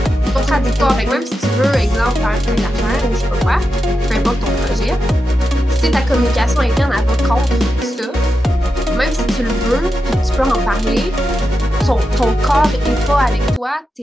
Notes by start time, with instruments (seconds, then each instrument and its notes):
0.06 sub bass G#1, synth pluck D#4 D#5, digital synth lead D#5, kick, closed hi-hat
0.27 snare, closed hi-hat
0.38 closed hi-hat
0.43 closed hi-hat
0.48 synth pluck C#4 C#5, closed hi-hat
0.69 closed hi-hat
0.72 closed hi-hat
0.76 closed hi-hat
0.80 synth pluck A#3 A#4
0.90 snare, closed hi-hat
1.11 synth pluck B3 B4, closed hi-hat
1.22 closed hi-hat
1.27 closed hi-hat
1.32 snare, closed hi-hat
1.43 sub bass G#2, supersaw synth G#3 B3 F#4 A#4 C#5, digital synth lead C#5, snare
1.53 open hi-hat
1.64 snare
1.73 sub bass F#1, supersaw synth F#3 A#3 F4 G#4 C#5, synth arpeggio sound C#4, synth pluck F4 F5, digital synth lead C#5, kick, closed hi-hat, crash
1.85 synth arpeggio sound F#4
1.94 synth arpeggio sound C#5, closed hi-hat
2.06 synth arpeggio sound G#4, closed hi-hat
2.11 closed hi-hat
2.15 synth arpeggio sound C#4, synth pluck D#4 D#5, closed hi-hat
2.27 synth arpeggio sound A#4
2.36 synth arpeggio sound C#4, closed hi-hat
2.40 closed hi-hat
2.43 closed hi-hat
2.48 synth pluck A#3 A#4, synth arpeggio sound F#4
2.57 synth arpeggio sound C#5, snare, closed hi-hat
2.69 synth arpeggio sound G#4
2.78 sub bass F#1, supersaw synth F#3 A#3 F4 G#4 D#5, synth pluck A#3 A#4, synth arpeggio sound C#4, digital synth lead D#5, closed hi-hat
2.89 sub bass F#1, supersaw synth F#3 A#3 F4 G#4 D#5, synth arpeggio sound A#4, digital synth lead D#5, closed hi-hat
2.94 closed hi-hat
2.99 sub bass F#1, supersaw synth F#3 A#3 F4 G#4 A#4, synth arpeggio sound C#4, digital synth lead A#4, closed hi-hat
3.11 synth arpeggio sound F#4
3.20 synth arpeggio sound C#5, closed hi-hat
3.32 synth arpeggio sound G#4
3.41 sub bass F#1, supersaw synth F#3 A#3 F4 G#4 C#5, synth arpeggio sound C#4, synth pluck F#4 F#5, digital synth lead C#5, kick, closed hi-hat
3.52 synth arpeggio sound A#4
3.62 synth arpeggio sound C#4, closed hi-hat
3.73 synth arpeggio sound F#4, closed hi-hat
3.78 closed hi-hat
3.83 synth pluck F4 F5, synth arpeggio sound C#5, closed hi-hat
3.94 synth arpeggio sound G#4
4.04 synth arpeggio sound C#4, closed hi-hat
4.08 closed hi-hat
4.11 closed hi-hat
4.15 synth pluck C#4 C#5, synth arpeggio sound A#4
4.25 synth arpeggio sound C#4, snare, closed hi-hat
4.36 synth arpeggio sound F#4
4.46 sub bass F#1, supersaw synth F#3 A#3 F4 G#4 D#5, synth pluck C#4 C#5, synth arpeggio sound C#5, digital synth lead D#5, closed hi-hat
4.57 sub bass F#1, supersaw synth F#3 A#3 F4 G#4 D#5, synth arpeggio sound G#4, digital synth lead D#5, closed hi-hat
4.62 closed hi-hat
4.67 sub bass F#1, supersaw synth F#3 A#3 F4 G#4 A#4, synth arpeggio sound C#4, digital synth lead A#4, closed hi-hat
4.78 synth arpeggio sound A#4
4.88 synth arpeggio sound C#4, closed hi-hat
4.99 synth arpeggio sound F#4
5.09 sub bass B1, synth pluck D#4 D#5, supersaw synth D#4, synth arpeggio sound C#5, digital synth lead C#5, kick, closed hi-hat
5.20 synth arpeggio sound A#4
5.30 synth arpeggio sound C#4, closed hi-hat
5.41 synth arpeggio sound B4, closed hi-hat
5.46 closed hi-hat
5.51 synth arpeggio sound C#4, synth pluck C#4 C#5, closed hi-hat
5.62 synth arpeggio sound F#4
5.72 synth arpeggio sound C#5, closed hi-hat
5.76 closed hi-hat
5.79 closed hi-hat
5.83 synth pluck A#3 A#4, synth arpeggio sound A#4
5.93 synth arpeggio sound C#4, snare, closed hi-hat
6.04 synth arpeggio sound B4
6.14 sub bass B1, supersaw synth F#3 B3 D#4 A#4 D#5, synth pluck A#3 A#4, synth arpeggio sound C#4, digital synth lead D#5, closed hi-hat
6.25 sub bass B1, supersaw synth F#3 B3 D#4 A#4 D#5, synth arpeggio sound F#4, digital synth lead D#5, closed hi-hat
6.30 closed hi-hat
6.35 sub bass B1, supersaw synth F#3 B3 D#4 A#4 C#5, digital synth lead C#5, synth arpeggio sound C#5, closed hi-hat
6.46 synth arpeggio sound A#4
6.56 synth arpeggio sound C#4, closed hi-hat
6.67 synth arpeggio sound B4
6.77 sub bass B1, supersaw synth B3 A#4, synth arpeggio sound C#4, synth pluck D#4 D#5, digital synth lead C#5, kick, closed hi-hat
6.88 synth arpeggio sound F#4
6.98 synth arpeggio sound C#5, closed hi-hat
7.09 synth arpeggio sound A#4, closed hi-hat
7.14 closed hi-hat
7.19 synth arpeggio sound C#4, synth pluck C#4 C#5, closed hi-hat
7.30 synth arpeggio sound B4
7.40 synth arpeggio sound C#4, closed hi-hat
7.44 closed hi-hat
7.47 closed hi-hat
7.51 synth pluck A#3 A#4, synth arpeggio sound F#4
7.61 synth arpeggio sound C#5, snare, closed hi-hat
7.72 synth arpeggio sound A#4
7.82 synth pluck B3 B4, synth arpeggio sound C#4, closed hi-hat
7.93 synth arpeggio sound B4, closed hi-hat
7.98 closed hi-hat
8.03 synth arpeggio sound C#4, closed hi-hat
8.14 sub bass B1, supersaw synth F#3 B3 D#4 A#4 C#5, synth arpeggio sound F#4, digital synth lead C#5
8.24 synth arpeggio sound C#5, open hi-hat
8.35 synth arpeggio sound A#4
8.45 sub bass D#1, supersaw synth F#3 C#4 F4 A#4 D#5, synth arpeggio sound C#4, synth pluck F4 F5, digital synth lead D#5, kick, closed hi-hat
8.56 synth arpeggio sound F4
8.66 synth arpeggio sound C#5, closed hi-hat
8.77 synth arpeggio sound F#4, closed hi-hat
8.82 closed hi-hat
8.87 synth arpeggio sound C#4, synth pluck D#4 D#5, closed hi-hat
8.98 synth arpeggio sound A#4
9.08 synth arpeggio sound C#4, closed hi-hat
9.11 closed hi-hat
9.15 closed hi-hat
9.19 synth pluck A#3 A#4, synth arpeggio sound F4
9.29 synth arpeggio sound C#5, snare, closed hi-hat
9.40 synth arpeggio sound F#4
9.50 sub bass D#1, supersaw synth F#3 C#4 F4 A#4 F5, synth pluck A#3 A#4, synth arpeggio sound C#4, digital synth lead F5, closed hi-hat
9.61 sub bass D#1, supersaw synth F#3 C#4 F4 A#4 F5, synth arpeggio sound A#4, digital synth lead F5, closed hi-hat
9.66 closed hi-hat
9.71 sub bass D#1, supersaw synth F#3 C#4 F4 A#4 C#5, synth arpeggio sound C#4, digital synth lead C#5, closed hi-hat
9.82 synth arpeggio sound F4
9.92 synth arpeggio sound C#5, closed hi-hat
10.03 synth arpeggio sound F#4
10.13 sub bass D#1, supersaw synth F#3 C#4 F4 A#4 D#5, synth arpeggio sound C#4, synth pluck F#4 F#5, digital synth lead D#5, kick, closed hi-hat
10.24 synth arpeggio sound A#4
10.34 synth arpeggio sound C#4, closed hi-hat
10.45 synth arpeggio sound F4, closed hi-hat
10.50 closed hi-hat
10.55 synth pluck F4 F5, synth arpeggio sound C#5, closed hi-hat
10.66 synth arpeggio sound F#4
10.76 synth arpeggio sound C#4, closed hi-hat
10.79 closed hi-hat
10.83 closed hi-hat
10.87 synth pluck C#4 C#5, synth arpeggio sound A#4
10.96 synth arpeggio sound C#4, snare, closed hi-hat
11.08 synth arpeggio sound F4
11.17 sub bass D#1, supersaw synth F#3 C#4 F4 A#4 F5, synth pluck C#4 C#5, synth arpeggio sound C#5, digital synth lead F5, closed hi-hat
11.29 sub bass D#1, supersaw synth F#3 C#4 F4 A#4 F5, synth arpeggio sound F#4, digital synth lead F5, closed hi-hat
11.34 closed hi-hat
11.38 sub bass G#1, supersaw synth G#3 B3 F#4 A#4 C#5, synth arpeggio sound C#4, digital synth lead C#5, closed hi-hat
11.50 synth arpeggio sound A#4
11.59 synth arpeggio sound D#4, closed hi-hat
11.71 synth arpeggio sound G#4
11.80 sub bass G#1, supersaw synth B3 A#4, synth pluck G#4 G#5, digital synth lead D#5, synth arpeggio sound D#5, kick, closed hi-hat
11.92 synth arpeggio sound A#4
12.01 synth arpeggio sound D#4, closed hi-hat
12.13 synth arpeggio sound B4, closed hi-hat
12.18 closed hi-hat
12.22 synth arpeggio sound D#4, synth pluck F#4 F#5, closed hi-hat
12.34 synth arpeggio sound G#4
12.43 synth arpeggio sound D#5, closed hi-hat
12.47 closed hi-hat
12.50 closed hi-hat
12.55 synth pluck D#4 D#5, synth arpeggio sound A#4
12.64 synth arpeggio sound D#4, snare, closed hi-hat
12.76 synth arpeggio sound B4
12.85 sub bass G#1, supersaw synth G#3 B3 F#4 A#4 F5, synth arpeggio sound D#4, synth pluck D#4 D#5, digital synth lead F5, closed hi-hat
12.96 sub bass G#1, supersaw synth G#3 B3 F#4 A#4 F5, synth arpeggio sound G#4, digital synth lead F5, closed hi-hat
13.01 closed hi-hat
13.06 sub bass G#1, supersaw synth G#3 B3 F#4 A#4 C#5, digital synth lead C#5, synth arpeggio sound D#5, closed hi-hat
13.18 synth arpeggio sound A#4
13.27 synth arpeggio sound D#4, closed hi-hat
13.38 synth arpeggio sound B4
13.48 sub bass G#1, supersaw synth G#3 B3 F#4 A#4 D#5, synth arpeggio sound D#4, synth pluck D#4 D#5, digital synth lead D#5, kick, closed hi-hat